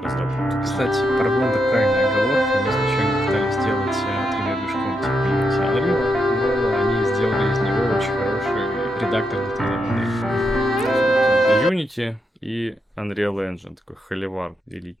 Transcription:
0.05 2.63 C2 soft
0.38 0.95 G2 soft
0.73 1.29 G3 soft
0.73 1.44 G4 medium
1.09 1.62 C4 soft
1.42 1.93 E4 soft
1.42 2.67 C5 medium
1.75 2.24 C4 soft
2.04 2.53 E4 soft
2.34 2.84 C4 soft
2.65 4.98 C2 soft
2.65 3.29 A4 medium
2.98 3.45 G2 soft
3.27 3.75 G3 soft
3.27 3.89 G4 medium
3.57 4.05 C4 soft
3.87 4.34 E4 soft
3.87 4.47 F4 medium
4.17 4.62 C4 soft
4.45 5.00 E4 medium
4.45 4.90 E4 soft
4.74 5.02 C4 soft
5.01 7.28 C2 soft
5.01 9.57 G4 medium
5.30 5.74 G2 soft
5.59 6.03 G3 soft
5.86 6.32 B3 soft
6.15 6.61 F4 soft
6.44 6.91 B3 soft
6.73 7.20 F4 soft
7.04 7.50 B3 soft
7.32 9.58 C2 soft
7.61 8.06 G2 soft
7.90 8.35 G3 soft
8.17 8.63 B3 soft
8.46 8.92 F4 soft
8.74 9.20 B3 soft
9.03 9.49 F4 soft
9.31 9.61 B3 soft
9.60 11.70 A#1 medium
9.90 10.42 A#2 soft
10.23 10.74 G3 soft
10.23 10.88 G4 medium
10.54 11.04 C4 soft
10.86 11.33 E4 soft
10.86 11.70 C5 medium
11.16 11.61 G4 soft
11.45 11.70 E4 soft

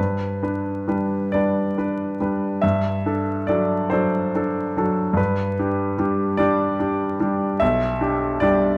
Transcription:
0.00 0.41 G2 soft
0.00 0.42 B4 soft
0.43 0.84 D4 soft
0.43 0.84 B4 soft
0.88 1.29 G3 soft
0.88 1.29 D4 soft
0.88 1.30 B4 soft
1.32 1.74 G3 soft
1.32 1.74 D4 soft
1.32 1.75 B4 soft
1.32 2.62 D5 medium
1.78 2.17 D4 soft
1.78 2.17 B4 soft
2.20 2.59 G3 soft
2.20 2.59 D4 soft
2.20 2.59 B4 soft
2.62 3.04 G2 soft
2.62 3.48 E5 medium
3.06 3.45 D4 soft
3.06 3.45 A4 soft
3.47 3.88 F#3 soft
3.47 3.88 D4 soft
3.47 3.88 A4 soft
3.47 3.91 D5 medium
3.90 4.30 F#3 soft
3.90 4.31 D4 soft
3.90 4.31 A4 soft
3.90 5.17 C5 medium
4.35 4.73 D4 soft
4.35 4.73 A4 soft
4.77 5.14 F#3 soft
4.77 5.14 D4 soft
4.77 5.14 A4 soft
5.13 5.54 G2 soft
5.13 6.38 B4 medium
5.59 5.94 D4 soft
5.59 5.95 G4 soft
5.98 6.34 G3 soft
5.98 6.35 D4 soft
5.98 6.35 G4 soft
6.37 6.75 G3 soft
6.37 6.75 D4 soft
6.37 6.76 G4 soft
6.37 7.61 D5 medium
6.80 7.16 D4 soft
6.80 7.17 G4 soft
7.20 7.57 G3 soft
7.20 7.57 D4 soft
7.20 7.57 G4 soft
7.60 8.01 B1 medium
7.60 8.41 E5 medium
8.01 8.38 D4 soft
8.01 8.38 G4 soft
8.40 8.77 G3 soft
8.40 8.77 D4 soft
8.40 8.77 G4 soft
8.40 8.77 D5 medium

